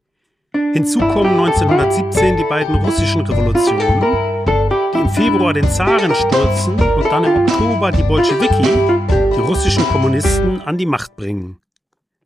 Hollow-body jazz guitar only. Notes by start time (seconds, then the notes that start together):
0.54 D4
1.02 E4
1.25 G4
1.48 A4
1.71 G4
2.17 A4
2.87 E4
3.55 F4
3.67 G4
3.80 A4
4.03 A#4
4.48 A4
4.71 G4
4.95 E4
5.17 D4
5.87 G4
5.98 A4
6.10 A#4
6.34 C5
6.81 A#4
7.05 A4
7.27 F4
7.50 E4
8.18 F4
8.29 G4
8.42 A4
8.66 G4
8.89 F4
9.12 G4
10.24 G4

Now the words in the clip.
Hinzu kommen 1917 die beiden russischen Revolutionen, die im Februar den Zaren stürzen und dann im Oktober die Bolschewiki, die russischen Kommunisten, an die Macht bringen.